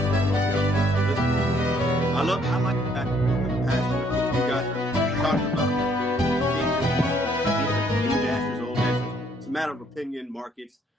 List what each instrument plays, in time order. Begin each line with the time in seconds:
Already playing: double bass section G1, cello section G2, harp G2 B4 B5, french horn section G3 B3, cor anglais G4, violin section D5, trumpet section D5
0.02 harp B3
0.12 viola section G3 B3, violin section G4 E5, harp B4, flute C#5, trumpet section E5
0.23 harp G4
0.32 viola section G3 B3, violin section G4 F#5, flute D5, trumpet section F#5, harp G5
0.43 harp B5
0.53 double bass section G1, cello section G2, viola section G3 B3, violin section G4 D5, flute B4, cor anglais B4, trumpet section D5, harp G5
0.64 harp B4
0.73 viola section G3 B3, harp G4, violin section G4 E5, flute C#5, trumpet section E5
0.85 harp B3
0.94 harp D3, viola section G3 B3, violin section G4 D5, flute B4, trumpet section D5
1.05 harp B3
1.15 double bass section E1, harp E2, cello section E2, french horn section G3 B3, viola section G3 B3, cor anglais G4, violin section G4 E5, flute B4, trumpet section E5
1.26 harp B3
1.36 viola section G3 B3, violin section G4, harp B4
1.47 harp G4
1.56 viola section G3 B3, violin section G4 D#5, flute B4, trumpet section D#5, harp G5
1.77 double bass section E1, cello section E2, viola section G3 B3, cor anglais E4, violin section G4 C#5, flute A#4, trumpet section C#5, harp G5
1.90 harp B4
1.98 viola section G3 B3, flute G4, harp G4, violin section G4 B4, trumpet section B4
2.10 harp B3
2.18 harp B2, viola section G3 B3, flute F#4, violin section G4 A#4, trumpet section A#4
2.32 harp B3
2.41 double bass section B1, timpani B2, cello section B2, harp B2, viola section D#3 B3, french horn section F#3 D#4, cor anglais D#4, flute F#4, violin section F#4 B4, trumpet section B4
2.49 timpani B2
2.53 harp D#4
2.57 timpani B2
2.63 timpani B2, viola section D#3 B3, violin section F#4, harp B4
2.73 timpani B2, harp D#5
2.81 timpani B2, viola section D#3 B3, violin section F#4, harp F#5
2.88 timpani B2
2.96 timpani B2, harp B5
3.03 double bass section B1, timpani B2, cello section B2, viola section D#3 B3, violin section F#4, clarinet B4, harp F#5
3.12 timpani B2
3.17 timpani B2, harp D#5
3.27 timpani B2, viola section D#3 B3, violin section F#4, harp B4, clarinet C#5
3.35 timpani B2, harp F#4
3.42 timpani B2
3.49 timpani B2, viola section D#3 B3, harp D#4, violin section F#4, clarinet D#5
3.57 timpani B2, harp F#3
3.69 double bass section B1, cello section B2, harp B2, french horn section B3, viola section F#4, violin section B4 D#5, trumpet section B4, clarinet D#5, cor anglais F#5, flute B5
3.89 double bass section B1, cello section B2, french horn section C#4, harp D#4, violin section C#5 D#5, trumpet section C#5, flute C#6
4.10 double bass section B1, cello section B2, french horn section D#4, harp F#4, violin section B4 D#5, trumpet section D#5, flute D#6
4.32 double bass section B1, cello section B2, french horn section B3, harp B4, trumpet section B4, violin section B4 D#5, clarinet D#5, cor anglais F#5, flute B5
4.52 double bass section B1, cello section B2, french horn section C#4, trumpet section C#5, violin section C#5 D#5, flute C#6
4.73 french horn section B3, harp D#4, violin section B4, trumpet section B4, flute B5
4.94 double bass section G1, cello section G2, harp G2, viola section E4, french horn section E4, violin section D5 E5, clarinet D5, trumpet section E5, cor anglais G5, flute E6
5.14 double bass section G1, cello section G2, french horn section D4, harp D4, violin section D5, trumpet section D5, flute D6
5.36 double bass section G1, cello section G2, french horn section A3, harp G4, violin section A4 B4, trumpet section A4, flute A5
5.56 double bass section G1, cello section G2, french horn section B3, viola section D4, violin section B4 D5, trumpet section B4, clarinet D5, cor anglais G5, flute B5
5.77 double bass section G1, cello section G2, viola section E4, harp G4, violin section D5
5.98 harp D4, viola section F#4
6.18 double bass section E1, cello section E2, harp E2, french horn section B3, viola section G4, trumpet section B4, violin section B4 G5, clarinet E5, cor anglais G5, flute B5
6.39 double bass section E1, cello section E2, french horn section C#4, trumpet section C#5, violin section C#5 G5, flute C#6
6.59 double bass section E1, cello section E2, french horn section D#4, harp G4, violin section D#5 E5, trumpet section D#5, flute D#6
6.81 double bass section E1, cello section E2, french horn section B3, viola section B4, violin section B4 G5, harp B4, trumpet section B4, clarinet E5, cor anglais G5, flute B5
7.02 double bass section E1, cello section E2, french horn section C#4, harp G4, trumpet section C#5, violin section C#5 G5, flute C#6
7.23 french horn section B3, harp E4, trumpet section B4, violin section B4, flute B5
7.44 double bass section G#1, harp G#2, cello section G#2, french horn section E4, clarinet D#5, trumpet section E5, violin section E5 G#5, cor anglais G#5, flute E6
7.66 double bass section G#1, cello section G#2, french horn section D#4, harp D#4, trumpet section D#5, violin section D#5 G#5, flute D#6
7.87 double bass section G#1, cello section G#2, french horn section A#3, harp G#4, trumpet section A#4, violin section A#4 D#5, flute A#5
8.10 double bass section G#1, cello section G#2, french horn section B3, viola section G#4, trumpet section B4, harp B4, violin section B4 G#5, clarinet D#5, cor anglais G#5, flute B5
8.32 double bass section G#1, cello section G#2, harp G#4, violin section G#5
8.56 harp D#4
8.73 harp B2 B3 D#4, clarinet D#5
8.77 double bass section B1, cello section B2, timpani B2, french horn section B3, viola section D#4, violin section F#4 B4, harp F#4, trumpet section B4, cor anglais F#5, flute B5
8.81 harp B4 F#5